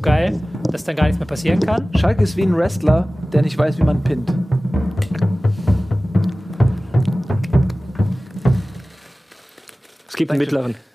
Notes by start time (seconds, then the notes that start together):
0.07 taiko, taiko low-mid, taiko mid, taiko high
0.43 taiko high
0.54 taiko high
1.01 taiko, taiko low-mid, taiko high
1.36 taiko high
1.47 taiko low-mid, taiko high
1.71 taiko low-mid
1.83 taiko high
1.94 taiko, taiko low-mid, taiko high
2.08 taiko low-mid
2.19 taiko low-mid
2.29 taiko high
2.41 taiko low-mid, taiko high
2.65 taiko low-mid
2.76 taiko high
2.88 taiko, taiko mid, taiko high
3.23 taiko high
3.35 taiko mid, taiko high
3.59 taiko mid
3.70 taiko high
3.81 taiko, taiko mid, taiko high
3.95 taiko mid
4.05 taiko mid
4.17 taiko high
4.28 taiko mid, taiko high
4.52 taiko mid
4.64 taiko high
4.74 taiko, taiko high
4.97 taiko low-mid
5.10 taiko high
5.22 taiko low-mid, taiko high
5.44 taiko low-mid
5.58 taiko high
5.68 taiko, taiko low-mid, taiko high
5.91 taiko low-mid
6.04 taiko high
6.15 taiko low-mid, taiko high
6.50 taiko high
6.60 taiko, taiko low-mid, taiko mid, taiko high
6.95 taiko low-mid, taiko mid, taiko high
7.07 taiko high
7.30 taiko low-mid, taiko mid
7.42 taiko high
7.53 taiko, taiko low-mid, taiko mid, taiko high
7.88 taiko high
7.99 taiko low-mid, taiko mid, taiko high
8.35 taiko high
8.45 taiko, taiko low-mid, taiko mid, taiko high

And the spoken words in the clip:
geil, dass dann gar nichts mehr passieren kann. Schalke ist wie ein Wrestler, der nicht weiß, wie man pinnt. Es gibt einen mittleren.